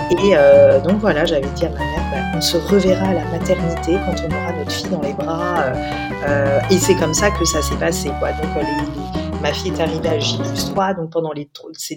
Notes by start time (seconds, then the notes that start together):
Already playing: A5
0.00 B1 D3 D4 D5, high bongo, high conga
0.17 B5, high bongo, high conga, low conga, high timbale, long guiro, claves
0.35 F3 F4 F5 G5, high bongo, high conga
0.53 G#1 D3 D4 D5, high bongo, low bongo, high conga, high timbale, short guiro
0.71 F3 F4 F5, high bongo, high conga, high timbale, short guiro
0.89 high bongo, high timbale, long guiro, claves
1.07 D3 D4 D5, high conga, high timbale
1.25 high bongo, high conga, short guiro
1.42 D2 F3 F4 F5, high bongo, high conga, high timbale, short guiro, claves
1.61 high bongo, high conga, long guiro
1.79 D3 D4 D5 A#5, high bongo, high conga, high timbale
1.96 D2 G#5, high bongo, low bongo, high conga, high timbale, low timbale, short guiro, claves
2.15 F#3 F#4 F#5 G5, high bongo, high conga, short guiro
2.33 D3 D4 D5 F#5, high bongo, long guiro
2.51 A4, high conga, high timbale
2.68 F#3 F#4 C5 F#5, high bongo, high conga, high timbale, short guiro, claves
2.86 A1 D3 D4 D5 E5, high bongo, high conga, short guiro
3.05 F#5, high bongo, high conga, low conga, high timbale, long guiro, claves
3.22 F#3 F#4 A4 F#5, high bongo, high conga
3.40 D2 D3 D4 C5 D5, high bongo, low bongo, high conga, high timbale, low timbale, short guiro
3.58 F#3 F#4 E5 F#5, high bongo, high conga, high timbale, short guiro
3.77 F#5, high bongo, high timbale, long guiro, claves
3.89 G5
3.94 D3 D4 D5, high conga, high timbale
4.02 F#5
4.12 E5, high bongo, high conga, short guiro
4.29 F#2 F#3 F#4 C5 F#5, high bongo, high conga, high timbale, short guiro, claves
4.48 B4, high bongo, high conga, long guiro
4.66 D3 D4 D5, high conga, high timbale
4.84 E2, low bongo, high conga, low timbale, short guiro, claves
5.02 G3 G4 G5, low bongo, high conga, low timbale, short guiro
5.20 D3 D4 D5, high bongo, high conga, long guiro
5.39 D5, high conga, high timbale
5.56 G3 G4 E5 G5, high bongo, high conga, high timbale, short guiro, claves
5.73 B1 D3 D4 D5 F#5, high bongo, high conga, short guiro
5.92 G5, high bongo, high conga, low conga, high timbale, long guiro, claves
6.10 G3 G4 B4 G5, high bongo, high conga, low conga
6.27 A1 D3 D4 D5, high bongo, low bongo, high conga, high timbale, low timbale, short guiro
6.45 E3 E4 E5 F#5, high bongo, high conga, high timbale, short guiro
6.63 G5, high bongo, high conga, high timbale, long guiro, claves
6.81 C#3 C#4 C#5 A5, high conga, high timbale
6.99 B5, high bongo, high conga, short guiro
7.17 C#2 E3 E4 E5 C6, high bongo, high conga, high timbale, short guiro, claves
7.35 C#6, high bongo, high conga, long guiro
7.53 C#2 C#3 C#4 C#5, high bongo, high conga, high timbale
7.71 D2, high bongo, low bongo, high conga, high timbale, low timbale, short guiro, claves
7.89 F#3 F#4 F#5, high bongo, high conga, short guiro
8.07 D3 D4 D5 F#5, high bongo, long guiro
8.25 high conga, high timbale
8.43 F#3 F#4 F#5, high bongo, high conga, high timbale, short guiro, claves
8.60 B1 D#3 D#4 D#5 A5, high bongo, high conga, short guiro
8.79 high bongo, high conga, low conga, high timbale, long guiro, claves
8.97 F#3 F#4 F#5, high bongo, high conga
9.14 E2 D#3 D#4 D#5, high bongo, low bongo, high conga, high timbale, short guiro
9.32 G3 G4 G5, high bongo, high conga, high timbale, short guiro
9.50 high bongo, high timbale, long guiro, claves
9.69 D3 D4 D5, high conga, high timbale
9.74 high bongo
9.86 high bongo, high conga, high timbale, short guiro
9.98 low bongo
10.03 A1 E3 E4 E5, high conga, high timbale, short guiro, claves
10.10 low bongo
10.22 low bongo, high conga, low timbale, long guiro
10.34 low bongo
10.39 C#3 C#4 C#5, high conga, low timbale
10.46 low bongo
10.57 D2, low bongo, high conga, low timbale, short guiro, claves
10.70 low bongo
10.75 F#3 F#4 F#5, high conga, low timbale, short guiro